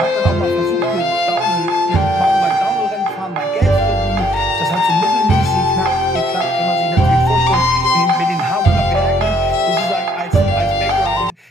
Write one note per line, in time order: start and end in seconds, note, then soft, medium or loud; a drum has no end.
0.00 0.24 C3 soft
0.00 0.26 E3 soft
0.00 0.26 A3 medium
0.00 0.27 E4 medium
0.00 0.40 C5 medium
0.00 0.38 C5 medium
0.00 bodhran medium
0.25 0.80 C3 medium
0.25 0.81 F3 medium
0.25 0.82 A3 medium
0.25 0.83 F4 loud
0.25 bodhran medium
0.41 0.85 C5 medium
0.81 1.11 C3 medium
0.81 1.12 F3 soft
0.81 1.13 A3 medium
0.81 1.10 F4 medium
0.81 0.97 E5 medium
0.81 1.01 E5 medium
0.81 bodhran medium
0.97 1.41 F5 medium
0.97 1.39 F5 medium
1.11 1.37 F3 soft
1.11 1.38 A3 soft
1.11 1.37 F4 soft
1.37 1.93 C3 medium
1.37 1.94 F3 soft
1.37 1.94 A3 medium
1.37 1.95 F4 soft
1.37 1.66 A5 medium
1.37 1.68 A5 medium
1.37 bodhran medium
1.68 1.86 A5 medium
1.68 1.98 A5 medium
1.68 bodhran medium
1.89 1.97 F5 medium
1.94 2.48 A#2 medium
1.94 2.50 D3 medium
1.94 2.52 D4 medium
1.94 2.52 G4 medium
1.94 3.07 G5 medium
1.94 3.07 G5 loud
1.94 bodhran medium
2.24 bodhran soft
2.50 2.79 A#2 medium
2.50 2.80 D3 medium
2.50 2.80 D4 medium
2.50 2.78 G4 medium
2.50 bodhran medium
2.79 3.07 D3 soft
2.79 3.06 D4 soft
2.79 3.05 G4 medium
3.06 3.61 A#2 soft
3.06 3.62 D3 medium
3.06 3.63 D4 medium
3.06 3.65 G4 medium
3.06 bodhran medium
3.36 3.61 D5 medium
3.36 bodhran medium
3.62 4.47 G1 medium
3.62 4.16 A#2 medium
3.62 4.17 D3 medium
3.62 4.18 D4 medium
3.62 4.20 G4 loud
3.62 3.79 D5 medium
3.62 3.77 D5 loud
3.62 bodhran medium
3.78 4.20 F5 medium
3.78 4.22 F5 medium
4.17 4.72 A#2 soft
4.17 4.73 D3 medium
4.17 4.74 D4 medium
4.17 4.76 G4 medium
4.17 4.33 G5 medium
4.17 4.35 G5 medium
4.17 bodhran medium
4.34 4.74 A#5 medium
4.34 4.71 A#5 medium
4.73 5.03 A#2 soft
4.73 5.04 D3 medium
4.73 5.03 D4 soft
4.73 5.02 G4 medium
4.73 4.91 A#5 medium
4.73 4.90 A#5 medium
4.73 bodhran medium
4.89 5.32 A5 medium
4.89 5.29 A5 medium
5.03 5.30 D3 soft
5.03 5.30 D4 soft
5.03 5.29 G4 soft
5.03 bodhran medium
5.29 6.15 F1 medium
5.29 5.84 C3 medium
5.29 5.85 F3 medium
5.29 5.86 A3 medium
5.29 5.88 G4 medium
5.29 5.47 G5 medium
5.29 5.45 G5 loud
5.29 bodhran medium
5.45 5.88 A5 medium
5.45 5.84 A5 medium
5.84 6.39 C3 medium
5.84 6.41 F3 medium
5.84 6.41 A3 medium
5.84 6.43 G4 medium
5.84 6.17 G5 loud
5.84 6.17 G5 medium
5.84 bodhran medium
6.15 6.43 E5 medium
6.15 6.42 E5 medium
6.40 6.97 C3 soft
6.40 6.97 F3 soft
6.40 6.98 A3 medium
6.40 6.99 G4 soft
6.40 6.96 F5 medium
6.40 6.99 F5 medium
6.40 bodhran medium
6.97 7.82 E1 medium
6.97 7.52 G2 medium
6.97 7.53 E3 medium
6.97 7.55 C4 medium
6.97 7.55 G4 medium
6.97 7.29 G5 loud
6.97 7.26 G5 medium
6.97 bodhran medium
7.26 7.48 A#5 medium
7.26 7.54 A#5 loud
7.46 7.54 D6 medium
7.53 7.83 G2 medium
7.53 7.84 E3 soft
7.53 7.84 C4 medium
7.53 7.83 G4 medium
7.53 7.83 C6 loud
7.53 7.83 C6 medium
7.53 bodhran medium
7.84 8.09 E3 soft
7.84 8.10 C4 soft
7.84 8.10 G4 soft
7.84 8.08 C6 medium
7.84 8.07 C6 medium
8.07 8.65 G2 soft
8.07 8.65 E3 medium
8.07 8.65 C4 soft
8.07 8.36 G5 loud
8.07 8.66 G5 medium
8.07 bodhran medium
8.12 8.67 G4 medium
8.39 8.66 G5 loud
8.39 bodhran medium
8.64 9.51 F1 medium
8.64 9.19 C3 medium
8.64 9.21 F3 medium
8.64 9.22 A3 medium
8.64 9.24 G4 medium
8.64 8.96 F5 loud
8.64 8.94 F5 medium
8.64 bodhran medium
8.95 9.20 D5 loud
8.95 9.23 D5 medium
8.95 bodhran medium
9.21 9.76 C3 medium
9.21 9.77 F3 soft
9.21 9.78 A3 medium
9.21 9.80 G4 medium
9.21 9.49 E5 medium
9.21 9.51 E5 medium
9.21 bodhran medium
9.51 9.79 E5 medium
9.51 9.80 E5 medium
9.77 10.33 C3 soft
9.77 10.34 F3 medium
9.77 10.34 A3 soft
9.77 10.34 G4 soft
9.77 10.07 F5 medium
9.77 10.08 F5 medium
9.77 bodhran medium
10.08 bodhran medium
10.21 bodhran soft
10.33 11.18 G1 medium
10.33 10.88 A#2 medium
10.33 10.90 D3 medium
10.33 10.90 D4 medium
10.33 10.90 G4 loud
10.33 10.49 D5 medium
10.33 10.41 D5 loud
10.33 bodhran medium
10.48 10.62 F5 medium
10.48 10.93 F5 loud
10.60 10.72 G5 medium
10.71 10.91 F5 medium
10.89 11.19 A#2 medium
10.89 11.20 D3 medium
10.89 11.20 D4 medium
10.89 11.18 G4 medium
10.89 11.07 G5 medium
10.89 11.09 G5 loud
10.89 bodhran medium
11.05 11.26 A#5 medium
11.05 11.18 A#5 medium
11.17 11.30 G4 soft
11.17 11.30 C6 medium
11.21 11.30 D3 soft
11.21 11.30 D4 soft